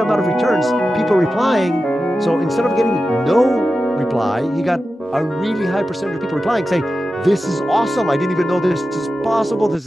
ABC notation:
X:1
M:4/4
L:1/16
Q:1/4=99
K:F#
V:1 name="Flute"
z f g a b g2 f g =a2 _g e f ^g2 | g4 f8 z4 | z2 a4 a4 a4 a2 | b2 b4 b4 b4 b2 |]
V:2 name="Oboe"
B8 _G2 z2 E4 | A12- A2 z2 | z G A B c A2 G A B2 A G2 F2 | E12- E2 z2 |]
V:3 name="Clarinet"
f4 d4 _e4 c4 | c12- c2 z2 | z2 F4 F4 F4 F2 | D2 D4 D4 D4 D2 |]
V:4 name="French horn" clef=bass
D, F, B, D B, F, D, F, _G, =A, =C _E ^C, ^E, ^G, ^C | C, F, A, C A, B, C D B,2 A, B, C2 B, A, | z2 C,4 C,4 C,4 C,2 | C,2 C,4 C,4 C,4 C,2 |]
V:5 name="Bassoon" clef=bass
B,,8 =C,2 z2 ^C,4 | F,,12- F,,2 z2 | F,,4 F,,4 F,,4 F,,4 | C,,4 C,,4 C,,4 C,,4 |]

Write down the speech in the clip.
amount of returns, people replying. So instead of getting no reply, he got a really high percentage of people replying saying, This is awesome. I didn't even know this is possible. This